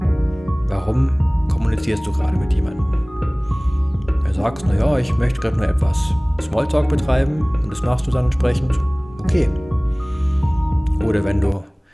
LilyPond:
<<
  \new Staff \with { instrumentName = "Synth bell" } { \time 4/4 \key ees \minor \tempo 4 = 104 r8. des'''16 r16 ees'''16 ees'''16 r16 bes''8. r8 bes''16 r16 ges''16 | r8. des'''16 r16 ees'''16 ees'''16 r16 des'''8. r16 des'''8. r16 | r8. des'''16 r16 ees'''16 ees'''16 r16 bes''8. r8 bes''16 r16 ges''16 | r8. des'''16 r16 ees'''16 ees'''16 r16 des'''8. r16 des'''8. r16 |
r8. des'''16 r16 ees'''16 ees'''16 r16 bes''8. r8 bes''16 r16 ges''16 | }
  \new Staff \with { instrumentName = "Grand piano" } { \time 4/4 \key ees \minor <ges ees' bes'>1 | <ges des' aes'>2.~ <ges des' aes'>8 <ges des' aes'>8 | <ges ees' bes'>1 | <ges des' aes'>2~ <ges des' aes'>8 <ges des' aes'>4. |
<ges ees' bes'>2. <ges ees' bes'>4 | }
  \new Staff \with { instrumentName = "Ambient pad" } { \time 4/4 \key ees \minor << { <bes ees'>1 | <aes des'>1 | <bes ees'>1 | <aes des'>1 |
<bes ees'>1 | } \\ { ges1~ | ges1~ | ges1 | ges1~ |
ges1 | } >> }
  \new Staff \with { instrumentName = "Sub bass" } { \clef bass \time 4/4 \key ees \minor ees,8 r16 ces,8. des,8 ees,8. ees,8. des,8 | des,8 r16 bes,,8. ces,8 des,8. des,8. ces,8 | ees,8 r16 ces,8. des,8 ees,8. ees,8. des,8 | des,8 r16 bes,,8. ces,8 des,8. des,8. ces,8 |
ees,8 r16 ces,8. des,8 ees,8. ees,8. des,8 | }
  \new DrumStaff \with { instrumentName = "Drums" } \drummode { \time 4/4 <hh bd>16 hh16 hh16 bd16 hh8 hh8 <hh bd>16 hh16 <hh bd>8 <hh sn>16 hh16 hh16 sn16 | <hh bd>16 hh16 hh16 bd16 <hh sn>8 <hh bd sn>8 <hh bd>16 hh16 hh16 bd16 <hh sn>16 hh16 hh8 | <hh bd>16 hh16 hh16 bd16 <hh ss sn>8 <hh bd>8 <hh bd>16 hh16 <hh bd>8 <hh ss sn>16 hh16 hh16 sn16 | <hh bd>16 hh16 hh16 bd16 <hh sn>8 <hh bd sn>8 <hh bd>16 hh16 hh16 bd16 <hh sn>16 hh16 hh8 |
<hh bd>16 hh16 hh16 bd16 hh8 hh8 <hh bd>16 hh16 <hh bd>8 <hh sn>16 hh16 hh16 sn16 | }
>>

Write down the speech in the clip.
Warum kommunizierst du gerade mit jemandem? Wenn du sagst, naja, ich möchte gerade nur etwas Smalltalk betreiben und das machst du dann entsprechend, okay. Oder wenn du